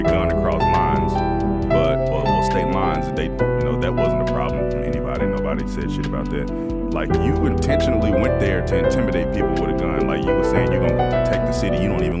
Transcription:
0.04 E2 E5
0.33 G3
0.60 B2 A5
0.90 G3
1.15 E4 G5
1.44 G3
1.70 C3 E5
1.99 C4
2.26 G3 A5
2.55 C4
2.83 G4 G5
3.13 C4
3.39 B2 B4
3.70 B3
3.97 F#3 E5
4.28 B3
4.57 F#4 D5
4.87 B3
5.19 G2 B4
5.52 B3
5.85 D3
6.16 B3
6.49 E4
6.81 B3
7.09 E1 E2 G4
7.40 B3
7.69 E4 E5
7.98 B3
8.13 C5
8.27 B2 D5
8.58 E4
8.71 B4
8.84 C2 C3 C5
9.13 C4
9.40 E4 G4
9.70 C4
9.97 G3 G4
10.27 E4 B4
10.42 A4
10.55 B1 B2 B4
10.71 C5
10.84 B3 D5
10.99 F#5
11.12 F#4 E5
11.42 B3
11.69 F#3 D5
11.97 F#4

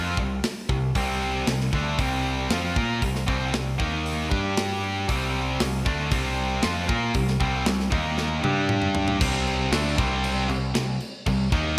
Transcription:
Already playing: F2 F3 C4 F4
0.17 C2 C3 G3, kick
0.44 snare, open hi-hat
0.69 C2 C3 G3, kick
0.95 C2 C3 G3 C4, kick, open hi-hat
1.47 C2 C3 G3, snare, open hi-hat
1.60 snare
1.73 D2 D3 A3 D4, kick
1.99 C2 C3 G3 C4, kick, open hi-hat
2.50 F2 F3 C4 F4, snare, open hi-hat
2.76 A#2 A#3 F4 A#4, kick
3.02 C2 C3 G3, kick, open hi-hat
3.15 snare
3.27 C2 C3 G3 C4, kick
3.53 C2 C3 G3, snare, open hi-hat
3.78 D#2 D#3 A#3 D#4, kick
4.06 open hi-hat
4.29 G2 G3 D4 G4, kick
4.57 snare, open hi-hat
5.08 C2 C3 G3 C4, kick, open hi-hat
5.60 C2 C3 G3, snare, open hi-hat
5.85 D2 D3 A3 D4, kick
6.11 C2 C3 G3 C4, kick, open hi-hat
6.63 F2 F3 C4 F4, snare, open hi-hat
6.88 A#2 A#3 F4 A#4, kick
7.14 C2 C3 G3, kick, open hi-hat
7.28 snare
7.40 C2 C3 G3 C4, kick
7.66 C2 C3 G3, snare, open hi-hat
7.80 snare
7.91 D#2 D#3 A#3 D#4, kick
8.18 snare
8.42 G2 G3 D4 G4, high tom
8.69 mid tom
8.82 mid tom
8.95 floor tom
9.08 floor tom
9.20 C2 C3 G3 C4, kick, crash
9.47 crash
9.72 D2 D3 A3 D4, snare, crash
9.97 C2 C3 G3 C4, kick, crash
10.24 crash
10.49 C2 C3 G3, crash
10.74 C2 C3 G3, snare, crash
11.00 crash
11.26 C2 C3 G3, kick, crash
11.52 D#2 D#3 A#3 D#4, kick, crash

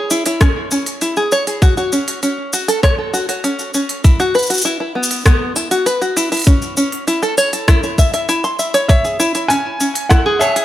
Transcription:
0.10 E4, cabasa
0.26 E4, open hi-hat, cabasa
0.41 C#4, kick, cross-stick, open hi-hat, cabasa
0.71 C#4, cabasa
0.86 open hi-hat, cabasa
1.01 E4, open hi-hat, cabasa
1.17 G#4, cabasa
1.32 C#5, cabasa
1.47 G#4, open hi-hat, cabasa
1.62 F#4, kick, open hi-hat, cabasa
1.77 F#4, cabasa
1.92 C#4, cabasa
2.08 open hi-hat, cabasa
2.23 C#4, open hi-hat, cabasa
2.53 F#4, cabasa
2.68 A4, open hi-hat, cabasa
2.83 C#5, kick, cross-stick, open hi-hat, cabasa
2.98 A4
3.13 F#4, cabasa
3.29 F#4, open hi-hat, cabasa
3.44 C#4, open hi-hat, cabasa
3.59 cabasa
3.74 C#4, cabasa
3.89 open hi-hat
4.04 E4, kick, open hi-hat, cabasa
4.20 F#4, cabasa
4.35 B4, cabasa
4.39 cabasa
4.42 cabasa
4.46 F#4, open hi-hat, cabasa
4.50 cabasa
4.54 cabasa
4.58 cabasa
4.61 E4, cabasa
4.65 cabasa
4.80 E4
4.95 B3
5.03 cabasa
5.11 open hi-hat, cabasa
5.13 cabasa
5.18 cabasa
5.21 cabasa
5.23 B3, kick, cross-stick, open hi-hat, cabasa
5.26 cabasa
5.56 E4, cabasa
5.71 F#4, open hi-hat, cabasa
5.86 B4, open hi-hat, cabasa
6.01 F#4, cabasa
6.17 E4, cabasa
6.32 E4, open hi-hat, cabasa
6.34 open hi-hat
6.37 open hi-hat
6.39 open hi-hat
6.42 open hi-hat
6.44 C#4, kick, open hi-hat
6.47 open hi-hat, cabasa
6.62 cabasa
6.77 C#4, cabasa
6.92 open hi-hat
7.07 E4, open hi-hat, cabasa
7.23 A4, cabasa
7.38 C#5, cabasa
7.53 A4, open hi-hat, cabasa
7.68 E4, kick, cross-stick, open hi-hat, cabasa
7.83 E4, cabasa
7.98 E5, kick, cabasa
8.14 E5, open hi-hat, cabasa
8.29 E4, open hi-hat, cabasa
8.44 C6, cabasa
8.59 E5, cabasa
8.74 C#5, open hi-hat, cabasa
8.88 C#5 E5, kick, open hi-hat, cabasa
9.05 G#4, cabasa
9.20 E4, cabasa
9.35 E4, open hi-hat, cabasa
9.48 C#4 G#5, open hi-hat, cabasa
9.80 C#4, cabasa
9.95 open hi-hat, cabasa
10.09 E4 F#5, kick, cross-stick, open hi-hat, cabasa
10.26 G#4
10.39 C#5 E5, cabasa, low woodblock
10.56 G#4, open hi-hat, cabasa

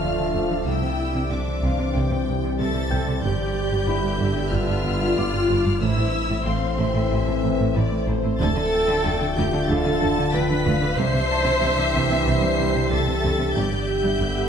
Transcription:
Already playing: D1 F3 A3 D4 F4 A4 D5 F5 D6 F6, impact
0.01 D2 D3
0.18 D3
0.33 D2 D3
0.50 D3
0.65 C2 C3 E3 G3 C4 E4 G4 C5 G5 E6
0.82 C3
1.14 C3
1.30 C2 C3 D4 E5 D6
1.46 C3
1.62 C2 C3 F5
1.78 C3
1.94 C2 C3 G5
2.11 C3
2.27 C2 C3
2.43 C3
2.59 C2 C3 A4 E5 A6
2.75 C3
2.90 C2 C3 G5 G6
3.07 C3
3.23 G1 G2 D3 B3 D4 G4 B4 D5 G6
3.40 G2
3.72 G2
3.87 G1 G2 E4 E5 B5
4.04 G2
4.20 G1 G2
4.37 G2
4.52 G1 G2 F4 F6
4.69 G2
4.84 G1 G2
5.01 G2
5.17 G1 G2 D5 D6
5.33 G2
5.49 G1 G2 D5
5.66 G2
5.81 A1 A2 E3 A3 C4 E4 A4 C5 E6
5.98 A2
6.15 E5
6.30 A2
6.46 A1 A2 C4 F5 C6
6.63 A2
6.78 A1 A2 E5
6.95 A2
7.11 A1 A2
7.27 A2
7.44 A1 A2
7.60 A2
7.75 A1 A2 D5
7.92 A2
8.08 A1 A2 C5
8.24 A2
8.39 D1 D2 D3 F3 D4 F4 A4 D5 A5 A6
8.57 D3
8.72 G5
8.88 D3
9.05 D2 D3
9.21 D3
9.36 D2 D3 G4 G6
9.53 D3
9.67 D2 D3 A4 F5 A6
9.85 D3
10.01 D2 D3 A5
10.18 D3
10.33 D2 D3 B4 G5 B6
10.49 D3
10.65 D2 D3 F5
10.82 D3
10.97 C2 C3 E3 G3 G4 C5 E5 C7
11.14 C3
11.31 A5
11.46 C3
11.62 C2 C3
11.78 C3
11.94 C2 C3
12.11 C3
12.27 C2 C3 C5 C7
12.43 C3
12.59 C2 C3
12.75 C3
12.91 C2 C3 A4 E5 A6
13.07 C3
13.23 C2 C3
13.40 C3
13.55 G1 G2 D3 B3 D4 G4 D5 G6
13.72 G2
13.89 E5
14.04 G2
14.20 G1 G2
14.37 G2

